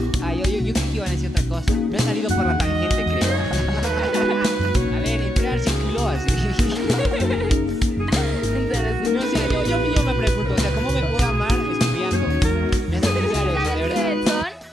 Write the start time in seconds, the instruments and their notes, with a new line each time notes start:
Already playing: tine electric piano B3 D4 E4 G4
0.13 fingered electric bass B1, tine electric piano A#3 C#4 D#4 F#4, kick, closed hi-hat
0.44 kick, closed hi-hat
0.60 fingered electric bass B1
0.75 fingered electric bass C#2, snare, closed hi-hat
1.06 fingered electric bass C#2, snare, closed hi-hat
1.37 fingered electric bass B1, kick, closed hi-hat
1.67 tine electric piano A#3 C#4 D#4 G#4, kick, closed hi-hat
1.99 fingered electric bass B2, snare, closed hi-hat
2.28 fingered electric bass F#2, tine electric piano A#3 C#4 D#4 F#4, alto saxophone F#5, closed hi-hat
2.45 fingered electric bass D#2
2.59 fingered electric bass E2, tine electric piano F#3 B3 D#4 F#4, alto saxophone D#5, kick, closed hi-hat
2.66 tine electric piano G#3
2.91 kick, closed hi-hat
3.06 fingered electric bass E2
3.21 fingered electric bass F#2, alto saxophone C#5, snare, closed hi-hat
3.52 fingered electric bass C#2, snare, closed hi-hat
3.83 fingered electric bass D#2, alto saxophone B4, closed hi-hat
4.13 tine electric piano G#3 B3 D#4 F#4, closed hi-hat
4.44 snare, closed hi-hat
4.59 fingered electric bass F#2
4.74 fingered electric bass B1, tine electric piano A#3 C#4 D4 F#4, alto saxophone C#5, kick, closed hi-hat
4.82 tine electric piano D#4
4.90 fingered electric bass A#1
5.06 fingered electric bass B1, closed hi-hat
5.36 alto saxophone A#4, kick, closed hi-hat
5.51 fingered electric bass B1
5.66 fingered electric bass C#2, alto saxophone G#4, snare, closed hi-hat
5.97 fingered electric bass C#2, closed hi-hat
6.15 alto saxophone F#4
6.28 fingered electric bass B1, kick, closed hi-hat
6.58 tine electric piano A#3 C#4 D#4 G#4, alto saxophone G#4, kick, closed hi-hat
6.74 alto saxophone A#4, snare
6.89 fingered electric bass B2, snare, closed hi-hat
7.05 kick
7.20 fingered electric bass F#2, tine electric piano A#3 C#4 D#4 F#4, alto saxophone A#4, closed hi-hat
7.36 fingered electric bass F1
7.51 fingered electric bass F#1, tine electric piano A#3 C#4 D#4 G#4, kick, closed hi-hat
7.81 kick, closed hi-hat
7.97 fingered electric bass F#1, alto saxophone G#4
8.12 fingered electric bass C#2, alto saxophone A#4, snare, closed hi-hat
8.43 fingered electric bass G#1, closed hi-hat
8.73 fingered electric bass A#1, alto saxophone F#4, closed hi-hat
9.04 tine electric piano A#3 C#4 D#4 A#4, alto saxophone A#4, closed hi-hat
9.20 alto saxophone B4, snare
9.35 fingered electric bass C2, tine electric piano B3 D4 E4 G4, snare, closed hi-hat
9.50 fingered electric bass B1, kick
9.65 fingered electric bass A1, tine electric piano B3 D4 E4 G4, alto saxophone B4, closed hi-hat
9.80 fingered electric bass A#1
9.96 fingered electric bass B1, tine electric piano A#2 C#4 D#4 F#4, kick, closed hi-hat
10.27 kick, closed hi-hat
10.42 fingered electric bass B1, alto saxophone A#4
10.57 fingered electric bass C#2, alto saxophone B4, snare, closed hi-hat
10.88 fingered electric bass C#2, closed hi-hat
11.19 fingered electric bass B1, alto saxophone G#4, kick, closed hi-hat
11.49 tine electric piano A#3 C#4 D#4 F#4, kick, closed hi-hat
11.81 fingered electric bass B2, snare, closed hi-hat
12.11 fingered electric bass F#2, tine electric piano A#3 C#4 D#4 F#4, alto saxophone C#5, closed hi-hat
12.27 fingered electric bass D#2
12.41 fingered electric bass E2, tine electric piano G3 B3 D#4 F#4, alto saxophone A#4, kick, closed hi-hat
12.48 tine electric piano G#3
12.72 kick, closed hi-hat
12.88 fingered electric bass E2
13.03 fingered electric bass F#2, alto saxophone G#4, snare, closed hi-hat
13.34 fingered electric bass C#2, snare, closed hi-hat
13.65 fingered electric bass D#2, alto saxophone B4, closed hi-hat
13.95 tine electric piano G#3 B3 D#4 F#4, closed hi-hat
14.26 snare, closed hi-hat